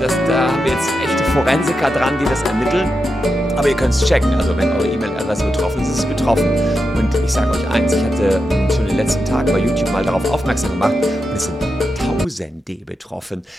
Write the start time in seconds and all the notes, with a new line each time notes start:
Already playing: A1
0.08 E3 G3 C#4 E4 F#4, high bongo, maracas
0.28 E4 G4, high bongo, maracas
0.47 E4 A4, high bongo, maracas
0.67 E2 G4 B4, maracas
0.88 muted steel-string acoustic guitar stroke, high bongo, maracas
1.06 G3 C#4 E4 A4 C#5, high bongo, maracas
1.27 D2 E3 G3 C#4 E4 G4, high bongo, low bongo, maracas
1.45 C#4 E4 F#4 G4, high bongo, maracas
1.49 G3
1.65 D3 A3 D4 F#4, high bongo, maracas
1.69 D4 F#4
1.87 D5, high bongo, maracas
2.06 high bongo, maracas
2.25 A1 G4 A4 A#4, high bongo, maracas
2.45 F#4 A4, muted steel-string acoustic guitar stroke, high bongo, maracas
2.64 A3 D4 F#4, high bongo, maracas
2.84 G1 D3 A3 D4 F#4, maracas
3.04 A3 D4 F4 F#4, low bongo, maracas
3.23 D3 F3 A#3 D4 G4, cowbell, maracas
3.62 F4, cowbell, maracas
3.82 C2 A#4, maracas
4.01 muted steel-string acoustic guitar stroke, cowbell, maracas
4.21 D#3 A#3 C4 G4 D#5, maracas
4.41 D2 D#3 A#3 C4 G4 A#4, cowbell, maracas
4.60 D#3 A#3 C4 D4 G4, cowbell, maracas
4.79 D3 A3 C4 F#4, cowbell, maracas
5.01 A4
5.20 cowbell, maracas
5.38 C2 D#4, cowbell, maracas
5.58 A#4, muted steel-string acoustic guitar stroke, cowbell, maracas
5.78 A1 D#3 A#3 C4 G4
5.97 G1 D#3 A#3 C4 D#4 G4, cowbell, maracas
6.17 D#3 A#3 C4 G4, maracas
6.36 D3 F3 A#3 D4 G4, cowbell, maracas
6.57 maracas
6.76 F4, cowbell, maracas
6.95 C2 A#4, maracas
7.14 muted steel-string acoustic guitar stroke, cowbell, maracas
7.34 D#3 A#3 C4 G4 D#5, maracas
7.53 D2 D#3 A#3 C4 G4 A#4, cowbell, maracas
7.72 D#3 A#3 C4 D4 G4, cowbell, maracas
7.92 D3 A3 C4 F#4, cowbell, maracas
8.12 A4
8.31 cowbell, maracas
8.50 C2 D#4, cowbell, maracas
8.70 A#4, muted steel-string acoustic guitar stroke, cowbell, maracas
8.89 A1 D#3 A#3 C4 G4, maracas
9.08 G1 D#3 A#3 C4 D#4 G4, cowbell, maracas
9.27 D#3 A#3 C4 G4, maracas
9.46 D3 F3 A#3 D4 G4, cowbell, maracas
9.67 maracas
9.86 F4, cowbell, maracas
10.05 C2 A#4, maracas
10.24 muted steel-string acoustic guitar stroke, cowbell, maracas
10.44 D#3 A#3 C4 G4 D#5
10.63 D2 D#3 A#3 C4 G4 A#4, cowbell, maracas
10.83 D#3 A#3 C4 D4 G4, cowbell, maracas
11.02 D3 A3 C4 F#4, cowbell, maracas
11.22 A4
11.42 cowbell, maracas
11.61 C2 D#4, cowbell, maracas
11.80 A#4, muted steel-string acoustic guitar stroke, cowbell, maracas
11.99 A1 D#3 A#3 C4 G4, maracas
12.18 G1 D#3 A#3 C4 D#4 G4, cowbell, maracas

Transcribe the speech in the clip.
Dass, da haben wir jetzt echte Forensiker dran, die das ermitteln. Aber ihr könnt es checken. Also wenn eure E-Mail-Adresse betroffen ist, ist sie betroffen. Und ich sage euch eins, ich hatte hm, schon in den letzten Tagen bei YouTube mal darauf aufmerksam gemacht und es sind Tausende betroffen,